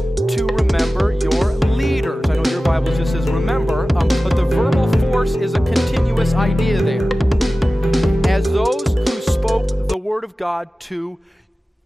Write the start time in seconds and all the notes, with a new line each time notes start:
Already playing: E1 A4
0.17 B2 G4, closed hi-hat
0.38 E1 G4, closed hi-hat
0.49 cross-stick
0.58 B1, kick, closed hi-hat
0.69 E1 A4, kick, closed hi-hat
0.79 B4, snare, closed hi-hat
1.00 G1 B4, kick
1.21 G4, closed hi-hat
1.31 snare
1.41 E1 A4, kick, open hi-hat
1.62 A1 C3 A4, kick
1.83 E2 E3 G4
1.94 A1
2.03 A4
2.24 A1, kick
2.35 B4
2.44 C4 C5, snare
2.65 G1 C3 C5, kick
2.86 E3 B4
3.07 A3
3.27 C3 A4
3.48 E3 G4
3.69 A4
3.90 A1, kick
4.00 A1 B4, kick
4.10 C5, snare
4.31 A1 C3 C5, kick
4.51 E3 G4
4.63 C3
4.72 A2 A3 A4, kick
4.93 E1 B2 A4, kick
5.13 E3 G4
5.34 A4
5.55 E2, kick
5.66 B4
5.76 B4 C5, snare
5.87 F1
5.96 E1 B2 C5, kick
6.17 E3 B4
6.38 G3
6.58 B2 A4
6.79 B2 E3 G4
7.00 E1 G4
7.11 cross-stick
7.21 B1, kick
7.31 E1 A4, kick
7.41 B4, snare
7.62 G1 B2 B4, kick
7.83 E3 G4
7.94 snare
8.03 E1 G3 A4, kick
8.24 A1 A4, kick, closed hi-hat
8.45 E2 G4, closed hi-hat
8.56 A1
8.65 A4, closed hi-hat
8.72 closed hi-hat
8.79 closed hi-hat
8.86 A1, kick, closed hi-hat
8.97 B4
9.07 C5, snare, closed hi-hat
9.27 G1 C5, kick, closed hi-hat
9.48 B4, closed hi-hat
9.69 closed hi-hat
9.89 A4, closed hi-hat